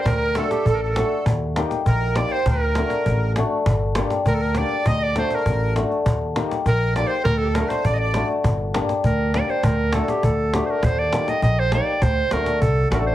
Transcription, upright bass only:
X:1
M:2/4
L:1/8
Q:1/4=100
K:none
V:1 name="Upright bass" clef=bass
D,,2 A,,,2 | _E,,2 _B,,,2 | D,,2 A,,,2 | G,,,2 D,,2 |
D,,2 A,,,2 | _E,,2 _B,,,2 | D,,2 A,,,2 | G,,,2 D,,2 |
D,,2 D,,2 | _E,,2 _B,,,2 | D,, D,, C,, A,,, |]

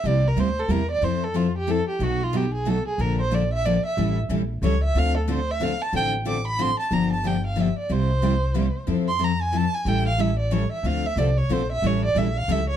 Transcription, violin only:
X:1
M:3/4
L:1/16
Q:"Swing" 1/4=183
K:Dm
V:1 name="Violin"
d2 B2 c2 A2 B2 d2 | c2 A2 F2 G2 A2 G2 | ^F2 =F2 G2 ^G2 A2 G2 | B2 c2 d2 e2 d2 e2- |
e2 z6 ^c2 e2 | f2 A2 c2 e2 f2 a2 | g2 z2 d'2 =b2 c'2 a2 | b2 a2 g2 f2 e2 d2 |
c8- c3 z | z2 c'2 b2 ^g2 a2 g2 | g2 f2 e2 d2 ^c2 e2 | f2 e2 d2 ^c2 =c2 e2 |
^c2 d2 e2 f2 e2 c2 |]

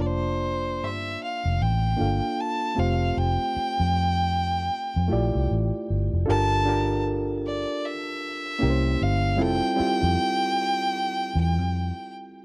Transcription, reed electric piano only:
X:1
M:4/4
L:1/8
Q:"Swing 16ths" 1/4=77
K:F
V:1 name="Reed electric piano"
[B,DFda]2 z3 [B,DFAf]2 [A,CFGc]- | [A,CFGc]2 z3 [A,EFGd]2 z | [DFGAB] [DFGAB]3 z2 [B,_DEGBc]2 | [G,CEFA] [G,CEFG]3 z4 |]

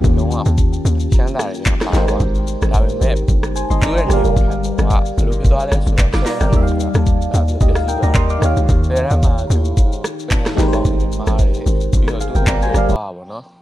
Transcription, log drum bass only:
X:1
M:4/4
L:1/16
Q:"Swing 16ths" 1/4=111
K:Eb
V:1 name="Log drum bass" clef=bass
E,,3 E,,3 E,,2 z6 A,,,2 | A,,,3 A,,,3 A,,,2 G,,,3 G,,, A,,,2 G,,, F,,, | G,,,3 G,,,3 G,,,2 F,,, z G,,, G,,, F,,, G,,, z G,,, | E,,3 E,,3 E,,2 D,,3 D,, E,,2 E,, _D,, |
E,,3 E,,3 E,,2 z6 A,,,2 | A,,,3 A,,,3 A,,,2 G,,,3 G,,, A,,,2 G,,, F,,, |]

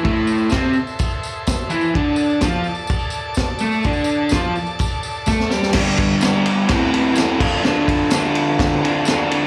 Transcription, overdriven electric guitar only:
X:1
M:4/4
L:1/8
Q:1/4=126
K:Ddor
V:1 name="Overdriven electric guitar"
[A,,A,]2 [C,C] z4 [E,E] | [D,D]2 [F,F] z4 [A,A] | [D,D]2 [F,F] z3 [A,A] [G,G] | [G,,D,G,B,DG]2 [G,B,DG]2 [A,,E,CEA] [CEA] [A,,E,CEA] [D,DFA] |
[D,DFA]2 [D,DFA]3 [DFA] [D,DFA] [DFA] |]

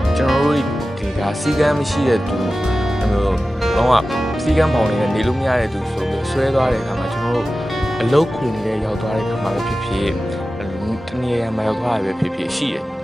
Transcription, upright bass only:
X:1
M:3/4
L:1/8
Q:"Swing" 1/4=162
K:Abdor
V:1 name="Upright bass" clef=bass
E,,2 F,,2 G,,2 | A,,2 E,,2 F,,2 | E,,2 C,,2 B,,,2 | A,,,2 C,,2 D,, z |
E,,2 F,,2 G,,2 | A,,6 | A,,4 G,,2 | A,,4- A,, =A,, |
A,,4 F,,2 | E,,6- | E,,6 |]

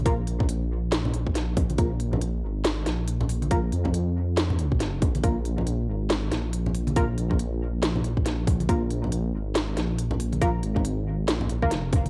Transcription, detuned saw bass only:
X:1
M:4/4
L:1/8
Q:"Swing 16ths" 1/4=139
K:Cphr
V:1 name="Detuned saw bass" clef=bass
B,,, B,,,4 B,,,3 | B,,,3 A,,,2 B,,,3- | B,,, F,,6 B,,, | B,,,3 A,,,2 B,,,3- |
B,,, B,,,4 B,,,3 | B,,,3 A,,,2 B,,,3- | B,,, A,,,3 B,,,2 F,,,2 |]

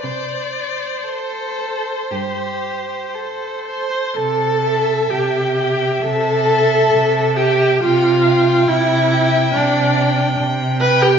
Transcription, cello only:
X:1
M:4/4
L:1/8
Q:1/4=66
K:C
V:1 name="Cello" clef=bass
C,2 z2 G,,2 z2 | C,2 C,2 C,2 C,2 | C,2 C,2 C,2 C,2 |]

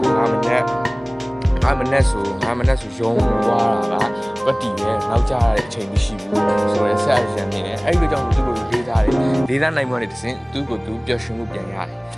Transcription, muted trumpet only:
X:1
M:4/4
L:1/16
Q:"Swing 16ths" 1/4=76
K:Ab
V:1 name="Muted trumpet"
E2 F3 z3 G2 B2 z4 | G4 B2 c2 A3 F z4 | E2 F3 z3 G2 A2 z4 |]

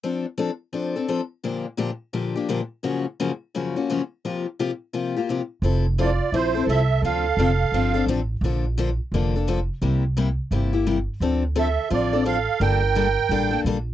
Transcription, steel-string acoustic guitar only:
X:1
M:4/4
L:1/16
Q:"Swing" 1/4=172
K:F
V:1 name="Steel-string acoustic guitar"
[F,CDA]2 z2 [F,CDA] z3 [F,CDA]2 [CDA]2 [F,CDA] z3 | [B,,D,F,B,DG]2 z2 [B,,D,F,B,DG] z3 [B,,D,F,B,DG]2 [F,B,DG]2 [B,,D,F,B,DG] z3 | [_G,,_D,F,B,_D_G]2 z2 [G,,D,F,B,DG] z3 [G,,D,F,B,DG]2 [F,B,DG]2 [G,,D,F,B,DG] z3 | [C,F,B,FG]2 z2 [C,F,B,FG] z3 [C,F,B,FG]2 [B,FG]2 [C,F,B,FG] z3 |
[F,CEA]2 z2 [F,CEA] z3 [F,CEA]2 [CEA]2 [F,CEA] z3 | [D,F,CDA]2 z2 [D,F,CDA] z3 [D,F,CDA]2 [CDA]2 [D,F,CDA] z3 | [D,F,B,DA]2 z2 [D,F,B,DA] z3 [D,F,B,DA]2 [B,DA]2 [D,F,B,DA] z3 | [C,G,B,EG]2 z2 [C,G,B,EG] z3 [C,G,B,EG]2 [B,EG]2 [C,G,B,EG] z3 |
[D,F,CDA]2 z2 [D,F,CDA] z3 [D,F,CDA]2 [CDA]2 [D,F,CDA] z3 | [D,G,B,DA]2 z2 [D,G,B,DA] z3 [D,G,B,DA]2 [B,DA]2 [D,G,B,DA] z3 |]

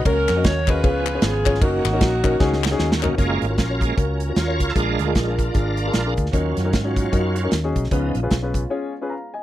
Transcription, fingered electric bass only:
X:1
M:4/4
L:1/8
Q:"Swing" 1/4=152
K:F#
V:1 name="Fingered electric bass" clef=bass
C,, E,, D,,2 C,,2 G,,,2 | F,,, G,,, A,,,2 C,,2 D,,2 | F,,, G,,, A,,,2 C,,2 D,, C,, | A,,, =D,, A,,,2 G,,,2 A,,, D,, |
D,, F,, G,,2 F,,2 D,, B,,, | C,, A,,, B,,,2 z4 |]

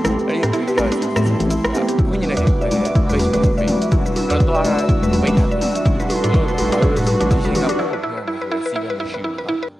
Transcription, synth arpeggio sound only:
X:1
M:4/4
L:1/16
Q:"Swing 16ths" 1/4=124
K:Ador
V:1 name="Synth arpeggio sound"
E z2 G E B z D z e z2 E z2 G | E B z D z e z2 E B z D z e z2 | E B z D z e z2 E B z D z e z2 | E B z D E B z D E B z D E B z D |
E B E B E B E B E B E B E B E B |]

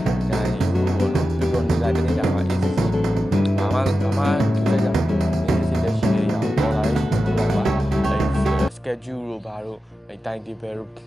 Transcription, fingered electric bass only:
X:1
M:4/4
L:1/16
Q:1/4=110
K:D
V:1 name="Fingered electric bass" clef=bass
B,,,4 F,,4 E,,3 E,, E,,4 | F,,4 A,,,4 G,,3 G,, G,,4 | A,,4 E,,4 E,,3 A,, A,,4 | D,,4 A,,,4 C,,3 C,, C,,4 |]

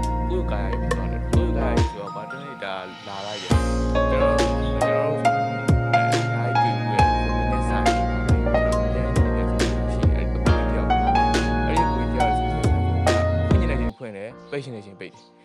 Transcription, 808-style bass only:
X:1
M:4/4
L:1/8
Q:"Swing 16ths" 1/4=69
K:Bbm
V:1 name="808-style bass" clef=bass
B,,,3 B,,, z4 | B,,,3 z2 B,,3 | B,,,3 B,,,2 B,,,2 B,,, | B,,,4- B,,, F,,2 B,,, |]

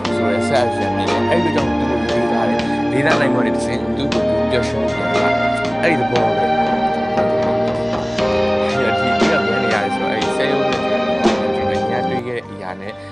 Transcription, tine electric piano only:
X:1
M:4/4
L:1/8
Q:1/4=59
K:Ab
V:1 name="Tine electric piano"
[B,FA=d]2 [B,FAB]2 [B,FAd]2 [B,FAd]2 | [CEAe]2 [CEAe]2 [B,EGe]2 [B,EGe]2 | [A,EGc]2 [G,EGB]2 [EGAB]2 [A,EGc]2 |]
V:2 name="Tine electric piano" clef=bass
B,,3 z4 z | E,3 z E,3 z | A,,3 z4 z |]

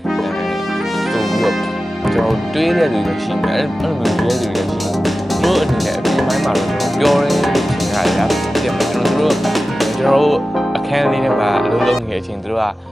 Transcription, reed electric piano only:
X:1
M:4/4
L:1/16
Q:"Swing 16ths" 1/4=120
K:Fm
V:1 name="Reed electric piano"
[F,A,CEG]6- [F,A,CEG] [F,A,CEG]3 [F,A,CEG]6 | [F,A,CEG]6- [F,A,CEG] [F,A,CEg]3 [F,A,CEg]6 | [F,A,CEG]6- [F,A,CEG] [F,A,CEG]3 [F,A,CEG]6 | [F,A,CEG]6- [F,A,CEG] [F,A,CEG]3 [F,A,CEG]6 |
[F,A,CEg]6- [F,A,CEg] [F,A,CEG] [F,A,CEG]6- [F,A,CEG] [F,A,CEG] | [F,A,CEg]4 [F,A,CEg]4 [F,A,CEG]2 [F,A,CEG]2 [F,A,CEG]2 [F,A,CEG]2 |]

